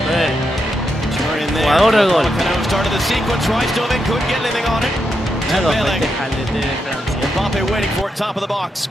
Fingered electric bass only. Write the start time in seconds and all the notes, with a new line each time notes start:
Already playing: C2
0.27 C3
0.58 D1
0.73 D1
0.88 D1
1.03 D1
1.18 D#1
1.33 muted fingered electric bass stroke
1.48 D1
1.63 D1
1.78 F1
1.94 muted fingered electric bass stroke
2.09 muted fingered electric bass stroke
2.24 D1
2.40 D1
2.54 D1
2.69 D1
2.84 D1
2.99 D1
3.15 D1
3.30 D1
3.45 D1
3.60 D#1
3.75 muted fingered electric bass stroke
3.90 D1
4.05 D1
4.21 F1
4.36 muted fingered electric bass stroke
4.51 muted fingered electric bass stroke
4.66 D1
4.80 D1
4.96 D1
5.12 D1
5.27 D1
5.42 D1
5.57 D1
5.72 D1
5.87 D1
6.01 D#1
6.17 muted fingered electric bass stroke
6.32 D1
6.47 D1
6.62 F1
6.78 muted fingered electric bass stroke
6.93 muted fingered electric bass stroke
7.07 D1
7.23 D1
7.38 D1
7.53 D1
7.68 D1
7.83 D1
7.98 D1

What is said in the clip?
Sí. Turn in there. Jugador de gol. Started the sequence. Rice dove in, couldn't get anything on it. Dembele. festeja el DT de Francia. Mbappe waiting for it, top of the box.